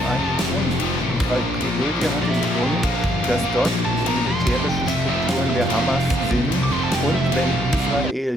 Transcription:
Already playing: distorted electric guitar F2 C3, tonewheel organ F3 C4 G4, lead electric guitar A5
0.00 picked electric bass C2, distorted electric guitar F3 A3 C4
0.17 picked electric bass F1, distorted electric guitar F2 C3 F3 A3 C4
0.37 picked electric bass F1, distorted electric guitar F2 C3 F3 A3 C4, snare, crash
0.59 picked electric bass F1, distorted electric guitar F2 C3
0.70 snare
0.79 picked electric bass F1, distorted electric guitar F2 C3 F3 A3 C4, crash
0.99 picked electric bass A1, distorted electric guitar F2 C3 F3 A3 C4
1.20 picked electric bass A#1, distorted electric guitar A#2 F3 A#3 D4, tonewheel organ A#3 F4 C5, kick, crash
1.41 picked electric bass A#1, distorted electric guitar A#2 F3
1.61 distorted electric guitar A#2 F3 A#3 D4, picked electric bass A#2, crash
1.81 picked electric bass A#1, distorted electric guitar A#2 F3 A#3 D4
2.01 picked electric bass A#1, distorted electric guitar A#2 F3 A#3 D4, snare, crash
2.22 picked electric bass A#1, distorted electric guitar A#2 F3, lead electric guitar G4 E5
2.33 snare
2.42 picked electric bass A#1, distorted electric guitar A#2 F3 A#3 D4, lead electric guitar G4 E5, crash
2.63 picked electric bass A#1, distorted electric guitar A#2 F3 A#3 D4, lead electric guitar A#4 G5
2.83 picked electric bass A#1, distorted electric guitar A#2 F3 A#3 D4, lead electric guitar F5, kick, crash
3.03 picked electric bass G1, distorted electric guitar A#2 F3, kick
3.24 picked electric bass F1, distorted electric guitar A#2 F3 A#3 D4, crash
3.44 picked electric bass A#1, distorted electric guitar A#2 F3 A#3 D4
3.65 picked electric bass A#1, distorted electric guitar A#2 F3 A#3 D4, snare, crash
3.84 picked electric bass A#1, distorted electric guitar A#2 F3, lead electric guitar A5
3.96 snare
4.06 picked electric bass A#1, distorted electric guitar A#2 F3 A#3 D4, lead electric guitar A#5, crash
4.26 picked electric bass E1, distorted electric guitar A#2 F3 A#3 D4, lead electric guitar C6
4.47 picked electric bass F1, distorted electric guitar F2 C3 F3 A3 C4, tonewheel organ F4 G5, kick, crash
4.66 picked electric bass F1, distorted electric guitar F2 C3, lead electric guitar G5
4.88 picked electric bass F2, distorted electric guitar F2 C3 F3 A3 C4, lead electric guitar E5, crash
5.08 picked electric bass F1, distorted electric guitar F2 C3 F3 A3 C4, lead electric guitar E5
5.28 picked electric bass F1, distorted electric guitar F2 C3 F3 A3 C4, lead electric guitar F5, snare, crash
5.48 picked electric bass F1, distorted electric guitar F2 C3, lead electric guitar F5
5.60 snare
5.69 picked electric bass F1, distorted electric guitar F2 C3 F3 A3 C4, crash
5.89 picked electric bass F1, distorted electric guitar F2 C3 F3 A3 C4
6.10 picked electric bass F1, distorted electric guitar F2 C3 F3 A3 C4, kick, crash
6.31 picked electric bass D2, distorted electric guitar F2 C3, kick
6.50 picked electric bass C2, distorted electric guitar F2 C3 F3 A3 C4, crash
6.63 lead electric guitar D6
6.71 picked electric bass F1, distorted electric guitar F2 C3 F3 A3 C4, lead electric guitar C6
6.83 lead electric guitar A5
6.92 picked electric bass F1, distorted electric guitar F2 C3 F3 A3 C4, lead electric guitar G5, snare, crash
7.03 lead electric guitar F5
7.12 picked electric bass F1, distorted electric guitar F2 C3, lead electric guitar E5
7.32 picked electric bass F1, distorted electric guitar F2 C3 F3 A3 C4, lead electric guitar F5, crash
7.53 picked electric bass B1, distorted electric guitar F2 C3 F3 A3 C4
7.72 picked electric bass C2, distorted electric guitar C3 G3 C4 D4, tonewheel organ C4 G4 D5, kick, crash
7.93 picked electric bass C2, distorted electric guitar C3 G3

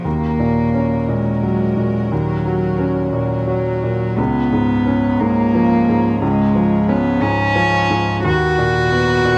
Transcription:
0.05 felt piano D#2, cello A#3, string section C#4 F#4 A#4
0.40 felt piano A#2
0.74 felt piano C#4
1.08 felt piano A#2, cello G#3
1.43 felt piano F#3
1.77 felt piano A#2
2.11 felt piano D#2, cello F#3
2.46 felt piano F#3
2.79 felt piano C#4
3.13 felt piano A#2, cello F#3
3.47 felt piano F#3
3.83 felt piano A#2
4.17 felt piano C#2, cello B3, string section C#4 F4 G#4
4.52 felt piano G#2
4.87 felt piano C#4
5.19 felt piano G#2, cello A#3
5.55 felt piano F3
5.88 felt piano G#2
6.22 felt piano C#2, cello G#3
6.55 felt piano F3
6.89 cello B3, felt piano C#4
7.22 felt piano G#2, cello C#4
7.55 felt piano F3
7.90 felt piano G#2
8.23 felt piano D#2, string section F#4 A#4 B4, cello F#4
8.58 felt piano A#2
8.92 felt piano B3
9.25 felt piano A#2

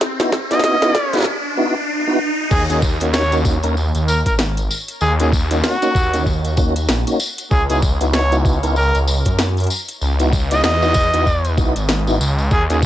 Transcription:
Already playing: riser
0.01 snare, closed hi-hat
0.19 tonewheel organ B3 D#4 E4 F#4, snare, closed hi-hat
0.32 kick, snare
0.51 tonewheel organ B3 D#4 E4 F#4, trumpet D#5, snare, closed hi-hat
0.53 snare
0.59 snare
0.64 trumpet D#5, snare, closed hi-hat
0.82 tonewheel organ B3 D#4 E4 F#4, snare, closed hi-hat
0.95 kick, snare
1.13 tonewheel organ B3 D#4 E4 F#4, snare, closed hi-hat
1.15 snare
1.17 snare
1.19 snare
1.20 snare
1.22 snare
1.24 snare
1.57 tonewheel organ B3 D#4 E4 F#4
2.07 tonewheel organ B3 D#4 E4 F#4
2.51 detuned saw bass D#2, trumpet G#4, kick, crash, tambourine
2.69 detuned saw bass D#2, tonewheel organ A#3 C#4 D#4 F#4, trumpet G#4, closed hi-hat, tambourine
2.82 kick, tambourine
3.00 detuned saw bass D#2, tonewheel organ A#3 C#4 D#4 F#4, closed hi-hat, tambourine
3.13 trumpet C#5, snare, tambourine
3.32 tonewheel organ A#3 C#4 D#4 F#4, closed hi-hat, tambourine
3.45 kick, tambourine
3.63 detuned saw bass D#2, tonewheel organ A#3 C#4 D#4 A#4, closed hi-hat, tambourine
3.77 tambourine
3.95 detuned saw bass D#2, closed hi-hat, tambourine
4.07 trumpet A#4, tambourine
4.25 detuned saw bass G#1, trumpet A#4, kick, closed hi-hat, tambourine
4.39 snare, tambourine
4.57 closed hi-hat, tambourine
4.71 tambourine
4.88 closed hi-hat, tambourine
5.01 detuned saw bass D#2, trumpet G#4, tambourine
5.20 tonewheel organ A#3 C#4 D#4 F#4, trumpet G#4, closed hi-hat, tambourine
5.32 kick, tambourine
5.51 tonewheel organ A#3 C#4 D#4 F#4, closed hi-hat, tambourine
5.64 trumpet F#4, snare, tambourine
5.82 tonewheel organ A#3 C#4 D#4 F#4, snare, closed hi-hat, tambourine
5.95 detuned saw bass D#2, kick, tambourine
6.14 tonewheel organ A#3 C#4 D#4 F#4, closed hi-hat, tambourine
6.26 kick, tambourine
6.44 closed hi-hat, tambourine
6.57 tonewheel organ A#3 C#4 D#4 F#4, kick, tambourine
6.76 closed hi-hat, tambourine
6.89 detuned saw bass A#1, snare, tambourine
7.07 tonewheel organ A#3 C#4 D#4 F#4, closed hi-hat, tambourine
7.20 tambourine
7.38 closed hi-hat, tambourine
7.51 detuned saw bass C#2, trumpet G#4, kick, tambourine
7.69 detuned saw bass C#2, tonewheel organ B3 D#4 E4 F#4, trumpet G#4, closed hi-hat, tambourine
7.82 kick, tambourine
8.01 detuned saw bass C#2, tonewheel organ B3 D#4 E4 F#4, closed hi-hat, tambourine
8.13 trumpet C#5, snare, tambourine
8.32 tonewheel organ B3 D#4 E4 F#4, closed hi-hat, tambourine
8.45 kick, tambourine
8.63 detuned saw bass C#2, tonewheel organ B3 D#4 E4 A#4, closed hi-hat, tambourine
8.76 trumpet A#4, tambourine
8.95 detuned saw bass C#2, closed hi-hat, tambourine
9.08 tambourine
9.25 detuned saw bass F#2, kick, closed hi-hat, tambourine
9.39 snare, tambourine
9.57 closed hi-hat, tambourine
9.60 closed hi-hat
9.64 closed hi-hat
9.67 closed hi-hat, tambourine
9.88 closed hi-hat, tambourine
10.01 detuned saw bass C#2, tambourine
10.19 tonewheel organ B3 D#4 E4 F#4, closed hi-hat, tambourine
10.33 kick, tambourine
10.51 tonewheel organ B3 D#4 E4 F#4, trumpet D#5, closed hi-hat, tambourine
10.64 detuned saw bass E2, trumpet D#5, snare, tambourine
10.82 tonewheel organ B3 D#4 E4 F#4, snare, tambourine
10.94 kick, tambourine
11.13 detuned saw bass E2, tonewheel organ B3 D#4 E4 F#4, closed hi-hat, tambourine
11.26 kick, tambourine
11.45 closed hi-hat, tambourine
11.57 tonewheel organ B3 D#4 E4 F#4, kick, tambourine
11.76 detuned saw bass G#1, closed hi-hat, tambourine
11.89 snare, tambourine
12.07 tonewheel organ B3 D#4 E4 F#4, tambourine
12.20 detuned saw bass C#2, tambourine
12.38 tambourine
12.51 detuned saw bass D#2, trumpet G#4, kick, tambourine
12.70 detuned saw bass D#2, tonewheel organ A#3 C#4 D#4 F#4, trumpet G#4, closed hi-hat, tambourine
12.82 tambourine

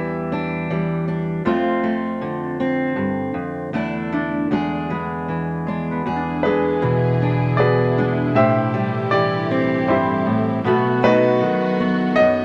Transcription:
Already playing: steel-string acoustic guitar E2 E3 G3 D4 G4, harp E4, grand piano G4 B4 E5
0.32 steel-string acoustic guitar D4
0.70 steel-string acoustic guitar E3 G3
1.08 steel-string acoustic guitar D4
1.45 steel-string acoustic guitar F2 A3 C4 F4, harp F4
1.83 steel-string acoustic guitar A3
2.21 steel-string acoustic guitar D3
2.60 steel-string acoustic guitar C4
2.96 steel-string acoustic guitar G2
3.34 steel-string acoustic guitar F2
3.73 steel-string acoustic guitar E2 A3 D4 E4
4.12 steel-string acoustic guitar A3, harp D4
4.51 steel-string acoustic guitar E2 G#3 D4 G#4
4.90 steel-string acoustic guitar G#3, harp B3
5.28 steel-string acoustic guitar E3
5.67 harp G#3, steel-string acoustic guitar D4
5.91 harp B3
6.03 steel-string acoustic guitar E2 G#4, string section D3 B3 E4 G#4
6.16 harp D4
6.43 steel-string acoustic guitar G#3, grand piano D4 G#4 B4
6.82 harp B2, steel-string acoustic guitar E3
7.22 steel-string acoustic guitar D4
7.57 steel-string acoustic guitar B2, grand piano G#4 B4 D5
7.97 steel-string acoustic guitar G#3, harp D4
8.34 steel-string acoustic guitar A2 G4, string section E3 A3 G4, grand piano G4 C5 E5
8.74 steel-string acoustic guitar G3
9.11 steel-string acoustic guitar E3, grand piano G4 D5
9.51 steel-string acoustic guitar C4
9.88 steel-string acoustic guitar G2, grand piano E4 G4 C5, harp E4
10.26 steel-string acoustic guitar A2
10.64 steel-string acoustic guitar B2 A3 B3 F#4, string section F#3 B3 F#4, harp B3
11.03 steel-string acoustic guitar A3, grand piano D#4 F#4 B4
11.41 steel-string acoustic guitar D#3
11.80 steel-string acoustic guitar B3
12.16 steel-string acoustic guitar F#2, grand piano D#5

